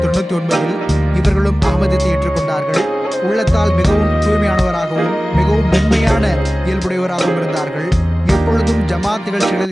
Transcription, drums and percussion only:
0.13 closed hi-hat
0.51 cross-stick, closed hi-hat
0.89 closed hi-hat
1.24 kick, closed hi-hat
1.62 kick, closed hi-hat
1.99 closed hi-hat
2.36 closed hi-hat
2.74 cross-stick, closed hi-hat
3.11 closed hi-hat
3.47 kick, closed hi-hat
3.84 kick, closed hi-hat
4.22 closed hi-hat
4.58 kick, closed hi-hat
5.72 snare
5.91 snare
6.07 kick, closed hi-hat
6.45 closed hi-hat
6.81 closed hi-hat
7.18 cross-stick, closed hi-hat
7.56 closed hi-hat
7.92 kick, closed hi-hat
8.29 kick, closed hi-hat
8.67 closed hi-hat
9.03 closed hi-hat
9.40 cross-stick, closed hi-hat

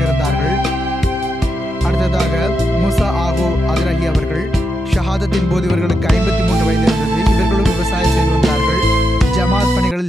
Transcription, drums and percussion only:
0.06 closed hi-hat
0.25 closed hi-hat
0.64 cross-stick, closed hi-hat
1.03 kick, closed hi-hat
1.22 closed hi-hat
1.42 kick, closed hi-hat
1.81 closed hi-hat
2.20 cross-stick, closed hi-hat
2.59 closed hi-hat
2.98 kick, closed hi-hat
3.37 closed hi-hat
3.76 cross-stick, closed hi-hat
4.15 kick, closed hi-hat
4.54 kick, closed hi-hat
4.93 kick, closed hi-hat
5.32 snare
5.51 high tom
5.70 mid tom
5.90 floor tom
6.09 kick, crash
6.48 hi-hat pedal, open hi-hat
6.87 snare, hi-hat pedal, open hi-hat
7.26 kick, hi-hat pedal, open hi-hat
7.65 kick, hi-hat pedal, open hi-hat
8.04 hi-hat pedal, open hi-hat
8.43 snare, hi-hat pedal, open hi-hat
8.82 hi-hat pedal, open hi-hat
9.21 kick, hi-hat pedal, open hi-hat
9.60 hi-hat pedal, open hi-hat

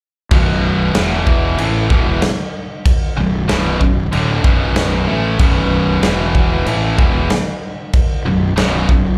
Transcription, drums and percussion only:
0.31 kick, crash
0.95 snare, crash
1.27 kick
1.58 crash
1.90 kick
2.22 snare, crash
2.86 kick, crash
3.49 snare, crash
3.81 kick
4.13 crash
4.44 kick
4.76 snare, crash
5.39 kick, crash
6.03 snare, crash
6.35 kick
6.66 crash
6.99 kick
7.30 snare, crash
7.93 kick, crash
8.57 snare, crash
8.89 kick

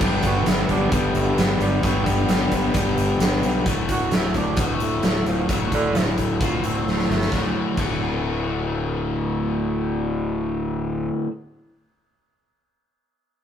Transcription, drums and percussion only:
0.01 kick, crash
0.23 kick, closed hi-hat
0.46 snare, closed hi-hat
0.69 kick, closed hi-hat
0.92 kick, closed hi-hat
1.15 closed hi-hat
1.38 snare, closed hi-hat
1.61 closed hi-hat
1.83 kick, closed hi-hat
2.06 kick, closed hi-hat
2.29 snare, closed hi-hat
2.51 kick, closed hi-hat
2.74 kick, closed hi-hat
2.98 closed hi-hat
3.20 snare, closed hi-hat
3.33 snare
3.43 closed hi-hat
3.66 kick, closed hi-hat
3.89 kick, closed hi-hat
4.11 snare, closed hi-hat
4.34 kick, closed hi-hat
4.57 kick, closed hi-hat
4.80 closed hi-hat
5.03 snare, closed hi-hat
5.26 closed hi-hat
5.49 kick, closed hi-hat
5.72 kick, closed hi-hat
5.95 snare, closed hi-hat
6.18 kick, closed hi-hat
6.41 kick, closed hi-hat
6.64 closed hi-hat
6.87 snare
6.99 snare
7.10 snare
7.21 snare
7.32 kick, snare
7.77 kick, crash

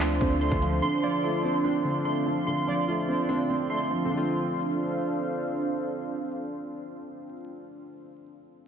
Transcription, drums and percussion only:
0.00 clap, closed hi-hat
0.21 kick, closed hi-hat
0.31 closed hi-hat
0.41 closed hi-hat
0.52 kick
0.62 closed hi-hat

